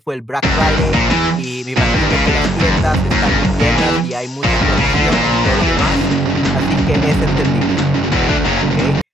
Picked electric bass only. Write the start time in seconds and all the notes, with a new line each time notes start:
0.44 F#1
0.61 G1
0.78 F#1
0.94 A#1
1.11 E2
1.77 A#1
1.94 G1
2.11 C#2
2.27 D2
2.47 F#1
2.60 F#1
2.78 F#1
2.94 F#1
3.11 F#1
3.27 G1
3.44 F#1
3.61 A#1
3.79 E2
4.44 A#1
4.61 G1
4.78 C#2
4.95 D2
5.10 A#1
5.45 G1
5.62 E2
5.78 F#1
5.95 F#1
6.11 F#1
6.46 F#1
6.62 F#1
6.78 F#1
6.95 E2
7.12 F#1
7.29 F#1
7.45 F#1
7.78 F#1
7.96 F#1
8.12 E1
8.29 D2
8.46 F#1
8.63 F#1
8.80 F#1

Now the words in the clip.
fue el Black Friday y me imagino que las tiendas están muy llenas y hay muchas promociones y todo lo demás, así que es entendible. ¿ok?